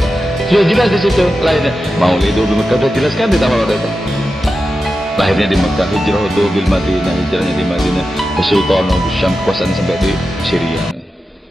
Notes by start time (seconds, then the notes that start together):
Already playing: E2 B2
0.00 E1 E3 G#3 B3 E4 B4 D5, kick, tambourine
0.36 E3 G#3 B3 E4 G4, ride
0.40 B4
0.73 E1 E3 G#3 B3 E4 G4 B4, ride
0.94 tambourine
1.09 E1 E2 B2 E3 G#3 B3 E4 B4, kick, snare, ride, tambourine
1.14 G4
1.46 E1 E3 G#3 B3 E4 G#4, ride
1.84 G#1 E3 G#3 B3 E4, ride
2.20 A1 A2 E3 A3 C#4 E4, kick, ride, tambourine
2.58 A1 A3 C#4 E4, ride, tambourine
2.77 tambourine
2.94 A1 E3 A3 C#4, ride
2.99 E4
3.14 tambourine
3.31 A2 E3 A3 C#4 E4, kick, snare, ride, tambourine
3.68 A1 E3 A3 C#4 E4, ride
3.88 tambourine
4.05 C#2 A3 C#4 E4, ride, tambourine
4.42 D2 D3 A3 D4 F#4 A4 F#5 D6, kick, crash, tambourine
4.47 E5 G#5
4.79 A3 D4 F#4, ride
4.85 E5 G#5
5.18 D2 D3 A3 D4 F#4 D5 F#5, ride
5.35 tambourine
5.53 D2 D3 A3 D4 F#4, kick, snare, ride, tambourine
5.59 D5 F#5
5.91 D2 D3 A3 D4 F#4, ride
5.96 A5
6.27 F#2 A3 D4 F#4, ride
6.66 D2 D3 A3 D4 F#4, kick, ride, tambourine
7.03 D2 A3 D4 F#4, ride
7.40 D2 D3 A3 D4 F#4, ride
7.59 tambourine
7.78 D3 A3 D4 F#4, kick, snare, ride, tambourine
8.15 D2 D3 A3 D4 F#4, ride
8.19 B5
8.37 G#5
8.52 D2 A3 D4 F#4 B5, ride
8.88 E1 E2 B2 E3 G#3 B3 E4 G#4 E5 B5, kick, ride, tambourine
8.92 B5
9.25 E3 G#3 B3 E4, ride
9.64 E1 E3 G#3 B3, ride
9.69 E4
9.83 tambourine
10.01 E1 E2 B2 E3 G#3 B3 E4, kick, snare, ride, tambourine
10.38 E1 E3 G#3 B3 E4, ride
10.74 G#1 E3 G#3 B3 E4, ride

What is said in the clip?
Sudah jelas di situ lainnya. Maulidu di Mekah sudah jelaskan di tahun itu. Lahirnya di Mekah, hijrah itu bil Madinah, hijrahnya di Madinah, Sultan Syam kekuasaan sampai di Syria.